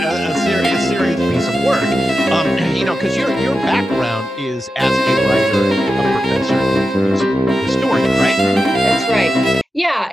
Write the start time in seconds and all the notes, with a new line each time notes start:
Already playing: G5
0.08 F2 F5
0.26 C4 G#4 F5
0.35 G#3 C4 F4
0.44 F2 E5
0.62 C4 G4 F5
0.67 G#3 E5
0.71 C4 F4
0.76 F5
0.81 C2
0.99 F2 G#3 C4 G4 C#5
1.17 F2 C5
1.36 G#3 C4 F4 E5
1.53 C#2 F5
1.73 C4 E4 E5
1.81 G#3 C4 F4
1.89 C2 F5
2.09 C4 E4 E5
2.18 G3 C4 E4
2.26 G2 C#5
2.44 C2 G3 C4 G4
2.63 C2 A#4
2.81 G3 C4 G4 C5
2.99 C2 C#5
3.17 C4 E4 C5
3.27 G3 C4 E4
3.35 C2 A#4
3.54 C4 E4 G#4
3.63 G3 C4 E4
3.72 G2 A#4
3.89 C2 G3 C4 E4 C5
4.80 C2 C5
4.98 C4 E4
5.06 C3 G3 C4 E4
5.16 C2 C#5
5.33 G3 C4 E4
5.52 G2 C5
5.69 C4 E4 A#4
5.77 G3 C4 E4
5.88 C2 G#4
6.05 G3 C4 G4
6.23 C2 A#4
6.36 C4 C#5
6.40 E4 C5
6.49 C3 G3 C4 E4
6.59 C2
6.75 G3 C4 E4
6.94 G2
7.11 C4 E4
7.20 G3 C4 G4
7.30 C2
7.47 G3 C4 E4 A#4
7.66 C2 C5
7.84 C4 E4
7.92 C3 G3 C4 E4
8.02 C2 E5
8.19 G3 C4 G4
8.37 G2 F5
8.56 C4 G4 G5
8.65 G3 C4 E4 G5
8.74 C2 F5
8.91 G3 C4 E4
9.02 F5
9.09 C2 E5
9.27 C4 G4
9.35 C3 G3 C4 E4
9.44 C2 E5
9.56 E5